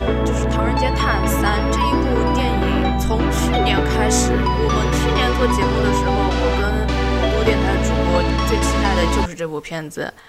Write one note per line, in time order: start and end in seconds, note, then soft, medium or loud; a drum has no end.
0.00 0.80 E5 medium
0.07 1.90 B1 medium
0.07 1.89 B2 medium
0.07 1.90 C#3 medium
0.07 1.90 E3 medium
0.07 1.89 A3 medium
0.07 0.97 A3 medium
0.07 1.90 A3 medium
0.07 0.97 C#4 medium
0.07 1.89 C#4 medium
0.07 0.97 E4 medium
0.07 3.73 E4 medium
0.07 1.90 E4 medium
0.07 0.97 A4 medium
0.07 1.90 A4 medium
0.07 0.97 C#5 medium
0.07 closed hi-hat medium
0.19 closed hi-hat soft
0.31 closed hi-hat medium
0.42 closed hi-hat soft
0.54 closed hi-hat medium
0.65 closed hi-hat soft
0.77 1.01 A5 medium
0.77 closed hi-hat soft
0.88 closed hi-hat soft
1.00 1.20 A3 medium
1.00 1.20 C#4 medium
1.00 1.20 E4 medium
1.00 1.20 A4 medium
1.00 1.20 E5 medium
1.00 1.45 C#6 loud
1.00 closed hi-hat medium
1.11 closed hi-hat soft
1.23 1.43 A3 loud
1.23 1.43 C#4 medium
1.23 1.43 E4 medium
1.23 1.43 A4 medium
1.23 1.43 C#5 loud
1.23 closed hi-hat medium
1.46 1.56 A3 medium
1.46 1.56 C#4 medium
1.46 1.56 E4 medium
1.46 1.56 A4 medium
1.46 1.56 F#5 medium
1.46 1.78 C#6 loud
1.46 closed hi-hat medium
1.58 1.85 A3 medium
1.58 1.85 C#4 medium
1.58 1.85 E4 medium
1.58 1.85 A4 medium
1.58 1.85 C#5 medium
1.69 closed hi-hat medium
1.81 1.84 B5 medium
1.81 1.86 C#6 medium
1.86 1.91 B5 medium
1.91 3.75 B1 medium
1.91 3.73 B2 medium
1.91 7.42 D3 medium
1.91 3.75 G3 medium
1.91 3.74 B3 medium
1.91 2.13 B3 medium
1.91 5.58 B3 medium
1.91 3.74 D4 medium
1.91 2.13 D4 medium
1.91 2.13 E4 medium
1.91 3.74 E4 medium
1.91 3.75 G4 medium
1.91 2.13 G4 medium
1.91 3.75 G4 medium
1.91 2.13 C#5 medium
1.91 2.26 B5 loud
1.91 closed hi-hat medium
2.04 closed hi-hat soft
2.15 2.59 B3 medium
2.15 2.59 D4 medium
2.15 2.59 E4 medium
2.15 2.59 G4 medium
2.15 2.59 B4 medium
2.15 closed hi-hat medium
2.27 2.32 B5 medium
2.27 closed hi-hat soft
2.38 2.81 G5 medium
2.38 closed hi-hat medium
2.50 closed hi-hat soft
2.61 2.89 B3 loud
2.61 2.89 D4 medium
2.61 2.89 E4 medium
2.61 2.89 G4 medium
2.61 2.89 C#5 loud
2.85 3.50 G5 medium
2.85 closed hi-hat medium
2.96 closed hi-hat soft
3.08 closed hi-hat medium
3.19 3.74 B3 medium
3.19 3.74 D4 medium
3.19 3.74 E4 medium
3.19 3.74 G4 medium
3.19 3.74 B4 loud
3.19 closed hi-hat soft
3.31 closed hi-hat medium
3.42 closed hi-hat soft
3.54 4.42 F#5 medium
3.54 closed hi-hat medium
3.65 closed hi-hat soft
3.76 5.59 B1 medium
3.76 5.58 B2 medium
3.76 5.60 F#3 medium
3.76 5.60 A3 medium
3.76 5.58 B3 medium
3.76 4.66 B3 medium
3.76 4.66 D4 medium
3.76 5.59 D4 medium
3.76 4.66 F#4 medium
3.76 5.60 F#4 medium
3.76 5.59 F#4 medium
3.76 4.66 A4 medium
3.76 5.59 A4 medium
3.76 4.66 B4 medium
3.76 closed hi-hat medium
4.00 closed hi-hat medium
4.11 closed hi-hat soft
4.23 closed hi-hat medium
4.46 4.68 B5 medium
4.58 closed hi-hat soft
4.69 4.89 B3 medium
4.69 4.89 D4 medium
4.69 4.89 F#4 medium
4.69 4.89 A4 medium
4.69 4.89 C#5 medium
4.69 5.12 D6 loud
4.69 closed hi-hat medium
4.92 5.13 B3 medium
4.92 5.13 D4 medium
4.92 5.13 F#4 medium
4.92 5.13 A4 medium
4.92 5.13 B4 loud
4.92 closed hi-hat medium
5.15 5.25 B3 medium
5.15 5.25 D4 medium
5.15 5.25 F#4 medium
5.15 5.25 A4 medium
5.15 5.25 D5 medium
5.15 5.51 C#6 medium
5.15 closed hi-hat medium
5.27 5.54 B3 medium
5.27 5.54 D4 medium
5.27 5.54 F#4 medium
5.27 5.54 A4 medium
5.27 5.54 B4 medium
5.50 5.60 B5 medium
5.50 closed hi-hat soft
5.60 7.44 B1 medium
5.60 7.43 B2 medium
5.60 7.44 B2 medium
5.60 7.44 G3 medium
5.60 7.43 B3 medium
5.60 5.82 B3 medium
5.60 7.44 D4 medium
5.60 7.43 D4 medium
5.60 5.82 D4 medium
5.60 7.44 G4 medium
5.60 5.82 G4 medium
5.60 7.44 G4 medium
5.60 5.82 B4 medium
5.60 7.44 B4 medium
5.60 5.82 E5 medium
5.60 5.95 B5 loud
5.60 closed hi-hat medium
5.73 closed hi-hat soft
5.85 6.28 B3 medium
5.85 6.28 D4 medium
5.85 6.28 G4 medium
5.85 6.28 B4 medium
5.85 6.28 D5 medium
5.85 closed hi-hat medium
5.96 6.07 B5 medium
5.96 closed hi-hat soft
6.08 6.53 G5 medium
6.08 closed hi-hat medium
6.19 closed hi-hat soft
6.31 6.58 B3 loud
6.31 6.58 D4 medium
6.31 6.58 G4 medium
6.31 6.58 B4 medium
6.31 6.58 E5 loud
6.31 closed hi-hat soft
6.42 closed hi-hat soft
6.54 7.25 G5 medium
6.54 closed hi-hat medium
6.65 closed hi-hat soft
6.77 closed hi-hat medium
6.88 7.43 B3 medium
6.88 7.43 D4 medium
6.88 7.43 G4 medium
6.88 7.43 B4 medium
6.88 7.43 D5 loud
6.88 closed hi-hat soft
7.00 closed hi-hat medium
7.11 closed hi-hat soft
7.23 8.18 E5 medium
7.23 closed hi-hat medium
7.34 closed hi-hat soft
7.45 9.26 B1 medium
7.45 9.26 B2 medium
7.45 9.26 C#3 medium
7.45 9.26 E3 medium
7.45 9.26 A3 medium
7.45 8.36 A3 medium
7.45 8.36 C#4 medium
7.45 9.26 C#4 medium
7.45 9.26 E4 medium
7.45 8.36 E4 medium
7.45 9.26 E4 medium
7.45 9.26 A4 medium
7.45 8.36 A4 medium
7.45 9.26 A4 medium
7.45 8.36 C#5 medium
7.45 closed hi-hat medium
7.58 closed hi-hat soft
7.69 closed hi-hat medium
7.81 closed hi-hat soft
7.92 closed hi-hat medium
8.04 closed hi-hat soft
8.15 8.26 A5 medium
8.15 closed hi-hat soft
8.27 closed hi-hat soft
8.38 8.59 A3 medium
8.38 8.59 C#4 medium
8.38 8.59 E4 medium
8.38 8.59 A4 medium
8.38 8.59 E5 medium
8.38 8.86 C#6 loud
8.38 closed hi-hat medium
8.50 closed hi-hat soft
8.61 8.82 A3 loud
8.61 8.82 C#4 medium
8.61 8.82 E4 medium
8.61 8.82 A4 medium
8.61 8.82 C#5 loud
8.61 closed hi-hat medium
8.73 closed hi-hat soft
8.84 8.94 A3 medium
8.84 8.94 C#4 medium
8.84 8.94 E4 medium
8.84 8.94 A4 medium
8.84 8.94 F#5 medium
8.84 9.20 B5 medium
8.84 closed hi-hat medium
8.96 9.23 A3 medium
8.96 9.23 C#4 medium
8.96 9.23 E4 medium
8.96 9.23 A4 medium
8.96 9.23 C#5 medium
9.08 closed hi-hat medium
9.19 9.26 A5 medium
9.19 closed hi-hat soft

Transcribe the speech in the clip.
就是《唐人街探案三》这一部电影，从去年开始，我们去年做节目的时候，我跟魔都电台的主播最期待的就是这部片子。